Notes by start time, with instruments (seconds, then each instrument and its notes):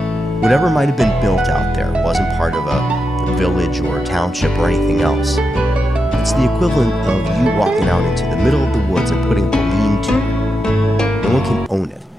Already playing: upright bass A1, steel-string acoustic guitar E3 A3 C#4 A4, pedal steel guitar E4 A4 C#5
0.42 steel-string acoustic guitar E3 A3 C#4 A4, resonator guitar played with a steel bar F#5
0.77 steel-string acoustic guitar A3 C#4 A4
1.00 upright bass E1, steel-string acoustic guitar E2 B2 E3 G#3 B3 G#4, pedal steel guitar E4 A4 C#5, resonator guitar played with a steel bar E5
1.21 pedal steel guitar G#4
1.27 pedal steel guitar B4
1.38 resonator guitar played with a steel bar F#5
1.56 steel-string acoustic guitar E3 G#3 B3 G#4
1.95 resonator guitar played with a steel bar E5
2.13 steel-string acoustic guitar E3 G#3 B3 G#4, resonator guitar played with a steel bar F#5
2.53 resonator guitar played with a steel bar B5
2.70 upright bass B1, steel-string acoustic guitar B2 F#3 B3 D4 F#4, pedal steel guitar D4 F#4 B4
2.90 resonator guitar played with a steel bar B5
3.26 steel-string acoustic guitar F#3 B3 D4 F#4, tonewheel organ F#4 B4 D5
3.83 steel-string acoustic guitar F#3 B3 D4 F#4, tonewheel organ F#4 B4 E5
4.41 upright bass G1, steel-string acoustic guitar G2 D3 G3 B3 D4 G4, pedal steel guitar D4 F#4
4.45 pedal steel guitar B4
4.64 pedal steel guitar G4
4.97 upright bass C#2, steel-string acoustic guitar G3 B3 D4 G4, tonewheel organ G4 B4 D5
5.31 steel-string acoustic guitar G3 B3 D4 G4
5.38 resonator guitar played with a steel bar A4
5.53 upright bass B1, steel-string acoustic guitar G3 B3 D4 G4, tonewheel organ G4 B4 C#5, resonator guitar played with a steel bar B4
5.76 resonator guitar played with a steel bar C#5
5.95 resonator guitar played with a steel bar E5
6.11 upright bass A1, steel-string acoustic guitar A2 E3 A3 C#4 E4, pedal steel guitar D4 G4
6.15 pedal steel guitar B4
6.39 pedal steel guitar E4 A4 C#5
6.68 steel-string acoustic guitar E3 A3 C#4 E4, tonewheel organ E4 A4 C#5
7.02 steel-string acoustic guitar A3 C#4 E4
7.09 resonator guitar played with a steel bar C#5
7.24 steel-string acoustic guitar E3 A3 C#4 E4, tonewheel organ E4 A4 C#5, resonator guitar played with a steel bar B4
7.46 resonator guitar played with a steel bar A4
7.66 resonator guitar played with a steel bar A4
7.82 upright bass E1, steel-string acoustic guitar E2 B2 E3 A3 B3 E4, pedal steel guitar E4 A4 C#5
8.09 pedal steel guitar B4
8.38 upright bass C#2, steel-string acoustic guitar E3 A3 B3 E4, tonewheel organ E4 A4 B4
8.73 steel-string acoustic guitar E3 A3 B3 E4
8.95 upright bass B1, steel-string acoustic guitar E3 A3 B3 E4, tonewheel organ E4 A4 B4
9.52 upright bass A1, steel-string acoustic guitar A2 E3 A3 C#4 E4, pedal steel guitar E4 A4 B4
9.81 pedal steel guitar C#5
10.09 upright bass A1, steel-string acoustic guitar E3 A3 C#4 E4, tonewheel organ C#4 E4 A4 C#5
10.65 upright bass G#1, steel-string acoustic guitar E3 A3 C#4 E4, tonewheel organ C#4 E4 A4 C#5
10.99 steel-string acoustic guitar A3 C#4 E4, hollow-body jazz guitar A#3
11.23 upright bass F#1, steel-string acoustic guitar F#3 A#3 C#4 E4, pedal steel guitar E4 A4 C#5
11.44 pedal steel guitar A#4
11.48 pedal steel guitar F#4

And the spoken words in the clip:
Whatever might have been built out there wasn't part of a, a village or a township or anything else. It's the equivalent of you walking out into the middle of the woods and putting up a lean to. No one can own it,